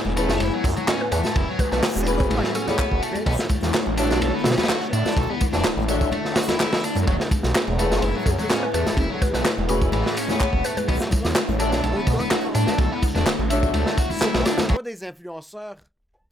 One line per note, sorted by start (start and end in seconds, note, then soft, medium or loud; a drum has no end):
0.00 3.23 A2 medium
0.00 3.23 B3 medium
0.00 1.32 E4 medium
0.00 3.23 G#5 medium
0.05 0.31 E1 loud
0.05 high conga medium
0.17 0.28 A3 medium
0.17 0.26 A3 medium
0.17 0.26 C#4 medium
0.17 0.26 E4 medium
0.17 0.26 G#4 medium
0.17 0.26 B4 medium
0.17 ride medium
0.17 tambourine medium
0.29 0.39 F#1 loud
0.29 0.38 A3 medium
0.29 snare medium
0.29 tambourine soft
0.40 0.51 F#1 medium
0.40 0.52 E4 medium
0.40 ride loud
0.40 tambourine soft
0.40 high conga medium
0.53 0.64 F#3 loud
0.64 0.75 F#2 medium
0.64 kick loud
0.64 ride medium
0.64 tambourine medium
0.77 0.86 F#3 medium
0.77 tambourine soft
0.77 high conga medium
0.77 low conga medium
0.88 1.00 C#4 loud
0.88 snare loud
0.88 clap loud
0.88 ride medium
0.88 tambourine soft
1.01 1.08 B4 medium
1.12 1.23 E2 loud
1.12 1.35 A3 medium
1.12 1.20 B4 medium
1.12 ride medium
1.12 tambourine medium
1.24 snare medium
1.24 tambourine soft
1.24 high conga medium
1.36 1.46 F#1 loud
1.36 1.47 E4 medium
1.36 3.25 F#4 medium
1.36 kick loud
1.36 ride loud
1.36 tambourine soft
1.48 1.59 F#3 medium
1.59 1.68 B4 medium
1.59 kick loud
1.59 ride medium
1.59 tambourine medium
1.59 high conga medium
1.72 1.82 B1 loud
1.72 1.81 A3 loud
1.72 1.79 B4 medium
1.72 snare soft
1.72 tambourine soft
1.83 snare loud
1.83 clap loud
1.83 ride medium
1.83 tambourine soft
1.95 2.22 E1 loud
1.95 high conga medium
2.06 2.21 A3 loud
2.06 2.21 C#4 medium
2.06 2.21 E4 medium
2.06 2.21 G#4 medium
2.06 2.21 B4 loud
2.06 ride medium
2.06 tambourine medium
2.20 2.29 F#1 loud
2.20 kick loud
2.20 tambourine soft
2.31 2.42 A1 loud
2.31 2.54 E3 medium
2.31 ride loud
2.31 tambourine soft
2.31 high conga medium
2.44 snare medium
2.55 2.66 C#4 loud
2.55 2.92 A4 medium
2.55 ride medium
2.55 tambourine medium
2.67 2.80 A3 medium
2.67 3.02 B3 medium
2.67 2.80 C#4 medium
2.67 2.80 E4 medium
2.67 2.80 G#4 medium
2.67 2.80 C#5 loud
2.67 snare soft
2.67 tambourine soft
2.67 high conga medium
2.67 low conga medium
2.78 kick medium
2.78 clap loud
2.78 ride medium
2.78 tambourine soft
2.92 3.01 F#1 medium
2.92 kick medium
3.02 3.13 A3 medium
3.02 ride medium
3.02 tambourine medium
3.15 ride soft
3.15 tambourine soft
3.15 high conga medium
3.26 3.37 B1 loud
3.26 7.04 D3 medium
3.26 7.04 A3 medium
3.26 3.33 B3 medium
3.26 7.04 E4 medium
3.26 5.15 C#5 medium
3.26 kick loud
3.26 ride medium
3.26 tambourine soft
3.39 snare medium
3.49 kick loud
3.49 ride medium
3.49 tambourine medium
3.49 high conga loud
3.63 3.72 E2 loud
3.63 snare soft
3.63 tambourine soft
3.74 snare loud
3.74 clap loud
3.74 ride medium
3.74 tambourine soft
3.86 4.12 A1 loud
3.86 high conga medium
3.97 4.06 D4 medium
3.97 4.09 D4 medium
3.97 4.06 F#4 medium
3.97 4.06 A4 medium
3.97 4.06 C#5 medium
3.97 4.06 E5 medium
3.97 ride medium
3.97 tambourine medium
4.10 4.20 B1 loud
4.10 4.20 D4 medium
4.10 snare medium
4.10 tambourine soft
4.21 4.32 B1 medium
4.21 4.33 A4 medium
4.21 ride loud
4.21 tambourine soft
4.21 high conga medium
4.34 4.45 B3 loud
4.44 4.56 B2 medium
4.44 snare loud
4.44 ride medium
4.44 tambourine medium
4.51 snare medium
4.51 ride medium
4.57 4.67 B3 medium
4.57 snare medium
4.57 ride medium
4.57 tambourine soft
4.57 high conga medium
4.57 low conga medium
4.63 snare medium
4.63 ride medium
4.69 4.81 F#4 loud
4.69 snare loud
4.69 clap loud
4.69 ride medium
4.69 tambourine soft
4.93 5.03 A2 loud
4.93 5.16 D4 medium
4.93 ride medium
4.93 tambourine medium
5.05 snare medium
5.05 tambourine soft
5.05 high conga medium
5.17 5.27 B1 loud
5.17 7.05 D4 medium
5.17 5.28 A4 medium
5.17 kick loud
5.17 ride medium
5.17 tambourine soft
5.30 5.40 B3 loud
5.41 kick medium
5.41 ride medium
5.41 tambourine medium
5.41 high conga medium
5.53 5.63 E2 loud
5.53 5.62 D4 loud
5.53 snare soft
5.53 tambourine soft
5.64 snare loud
5.64 clap loud
5.64 ride medium
5.64 tambourine soft
5.77 6.03 A1 loud
5.77 high conga medium
5.88 6.02 D4 loud
5.88 6.02 F#4 medium
5.88 6.02 A4 medium
5.88 6.02 C#5 medium
5.88 6.02 E5 loud
5.88 ride medium
5.88 tambourine medium
6.01 6.10 B1 loud
6.01 kick medium
6.01 tambourine soft
6.12 6.35 A3 medium
6.12 ride medium
6.12 tambourine soft
6.12 high conga medium
6.25 snare soft
6.36 6.47 F#4 medium
6.36 snare loud
6.36 ride medium
6.36 tambourine medium
6.48 6.82 E4 medium
6.48 snare loud
6.48 ride medium
6.48 tambourine soft
6.48 high conga medium
6.48 low conga medium
6.60 snare loud
6.60 clap loud
6.60 ride medium
6.60 tambourine soft
6.72 snare loud
6.72 ride medium
6.84 6.94 D4 medium
6.84 ride medium
6.84 tambourine medium
6.95 7.05 F#2 loud
6.95 ride soft
6.95 tambourine soft
6.95 high conga loud
7.07 7.18 F#1 loud
7.07 10.85 A2 medium
7.07 7.14 F#3 medium
7.07 10.85 B3 medium
7.07 14.77 E4 medium
7.07 10.85 G#4 medium
7.07 kick loud
7.07 ride medium
7.07 tambourine soft
7.20 snare medium
7.31 kick medium
7.31 ride medium
7.31 tambourine medium
7.31 high conga medium
7.43 7.53 B1 loud
7.43 snare soft
7.43 tambourine soft
7.54 snare loud
7.54 clap loud
7.54 ride medium
7.54 tambourine soft
7.68 7.93 E1 loud
7.68 high conga medium
7.79 7.88 A3 medium
7.79 7.90 A3 medium
7.79 7.88 C#4 medium
7.79 7.88 E4 medium
7.79 7.88 G#4 medium
7.79 7.88 B4 medium
7.79 ride medium
7.79 tambourine medium
7.91 8.01 F#1 loud
7.91 8.00 A3 medium
7.91 snare medium
7.91 tambourine soft
8.02 8.13 F#1 medium
8.02 8.14 E4 medium
8.02 ride medium
8.02 tambourine soft
8.02 high conga loud
8.15 8.26 F#3 loud
8.26 8.37 F#2 medium
8.26 kick loud
8.26 ride medium
8.26 tambourine medium
8.38 8.48 F#3 medium
8.38 tambourine soft
8.38 high conga medium
8.38 low conga medium
8.50 8.62 C#4 loud
8.50 snare loud
8.50 clap loud
8.50 ride medium
8.50 tambourine soft
8.63 8.70 B4 medium
8.74 8.85 E2 loud
8.74 8.97 A3 medium
8.74 8.82 B4 medium
8.74 ride medium
8.74 tambourine medium
8.86 snare soft
8.86 tambourine soft
8.86 high conga loud
8.97 9.08 F#1 loud
8.97 9.09 E4 medium
8.97 kick loud
8.97 ride medium
8.97 tambourine soft
9.10 9.21 F#3 loud
9.22 9.30 B4 medium
9.22 kick medium
9.22 ride medium
9.22 tambourine medium
9.22 high conga loud
9.33 9.44 B1 loud
9.33 9.43 A3 loud
9.33 9.41 B4 medium
9.33 snare soft
9.33 tambourine soft
9.45 snare loud
9.45 clap loud
9.45 ride loud
9.45 tambourine soft
9.58 9.83 E1 loud
9.58 high conga medium
9.69 9.83 A3 loud
9.69 9.83 C#4 medium
9.69 9.83 E4 medium
9.69 9.84 F#4 medium
9.69 9.83 G#4 medium
9.69 9.83 B4 loud
9.69 ride medium
9.69 tambourine medium
9.82 9.91 F#1 loud
9.82 kick loud
9.82 tambourine soft
9.92 10.04 A1 loud
9.92 10.16 E3 medium
9.92 ride medium
9.92 tambourine soft
9.92 high conga medium
10.06 snare medium
10.17 10.28 C#4 loud
10.17 ride medium
10.17 tambourine medium
10.28 10.42 A3 medium
10.28 10.63 B3 medium
10.28 10.42 C#4 medium
10.28 10.42 E4 medium
10.28 10.42 G#4 medium
10.28 10.42 C#5 loud
10.28 snare soft
10.28 tambourine soft
10.28 high conga medium
10.28 low conga medium
10.40 kick medium
10.40 clap loud
10.40 ride medium
10.40 tambourine soft
10.53 10.62 F#1 medium
10.53 kick medium
10.64 10.75 A3 medium
10.64 10.73 B4 medium
10.64 ride medium
10.64 tambourine medium
10.77 10.84 B4 medium
10.77 ride soft
10.77 tambourine soft
10.77 high conga loud
10.88 10.99 B1 loud
10.88 14.65 D3 medium
10.88 14.65 A3 medium
10.88 10.94 B3 medium
10.88 12.77 C#5 medium
10.88 kick loud
10.88 ride medium
10.88 tambourine soft
11.01 snare medium
11.11 kick loud
11.11 ride medium
11.11 tambourine medium
11.11 high conga loud
11.25 11.34 E2 loud
11.25 snare soft
11.25 tambourine soft
11.35 snare loud
11.35 clap loud
11.35 ride medium
11.35 tambourine soft
11.49 11.74 A1 loud
11.49 high conga medium
11.60 11.68 D4 medium
11.60 11.71 D4 medium
11.60 11.68 F#4 medium
11.60 11.68 A4 medium
11.60 11.68 C#5 medium
11.60 11.68 E5 medium
11.60 ride medium
11.60 tambourine medium
11.72 11.82 B1 loud
11.72 11.81 D4 medium
11.72 snare medium
11.72 tambourine soft
11.84 11.94 B1 medium
11.84 11.95 A4 medium
11.84 ride medium
11.84 tambourine soft
11.84 high conga loud
11.96 12.07 B3 loud
12.07 12.18 B2 medium
12.07 kick loud
12.07 ride medium
12.07 tambourine medium
12.20 12.29 B3 medium
12.20 tambourine soft
12.20 high conga medium
12.20 low conga medium
12.31 12.43 F#4 loud
12.31 snare loud
12.31 clap loud
12.31 ride medium
12.31 tambourine soft
12.55 12.66 A2 loud
12.55 12.78 D4 medium
12.55 ride medium
12.55 tambourine medium
12.67 snare medium
12.67 tambourine soft
12.67 high conga medium
12.78 12.89 B1 loud
12.78 14.77 B3 medium
12.78 12.90 A4 medium
12.78 kick loud
12.78 ride medium
12.78 tambourine soft
12.92 13.02 B3 loud
13.02 kick loud
13.02 ride medium
13.02 tambourine medium
13.02 high conga loud
13.15 13.25 E2 loud
13.15 13.24 D4 loud
13.15 snare soft
13.15 tambourine soft
13.26 snare loud
13.26 clap loud
13.26 ride medium
13.26 tambourine soft
13.39 13.65 A1 loud
13.39 high conga medium
13.50 13.64 D4 loud
13.50 13.64 F#4 medium
13.50 13.64 A4 medium
13.50 13.64 C#5 medium
13.50 13.64 E5 loud
13.50 ride medium
13.50 tambourine medium
13.63 13.72 B1 loud
13.63 kick loud
13.63 tambourine soft
13.74 13.85 D2 loud
13.74 13.97 A3 medium
13.74 ride medium
13.74 tambourine soft
13.74 high conga loud
13.86 snare medium
13.97 14.09 F#4 loud
13.97 kick loud
13.97 ride medium
13.97 tambourine medium
14.10 14.44 E4 medium
14.10 tambourine soft
14.10 high conga medium
14.10 low conga medium
14.21 snare loud
14.21 clap loud
14.21 ride medium
14.21 tambourine soft
14.34 14.44 B1 loud
14.34 snare loud
14.34 ride medium
14.46 14.56 D4 medium
14.46 snare loud
14.46 ride medium
14.46 tambourine medium
14.58 snare loud
14.58 ride medium
14.58 tambourine soft
14.58 high conga loud
14.69 14.77 F#1 loud
14.69 14.77 A2 medium
14.69 14.75 F#3 medium
14.69 kick loud
14.69 ride medium
14.69 tambourine soft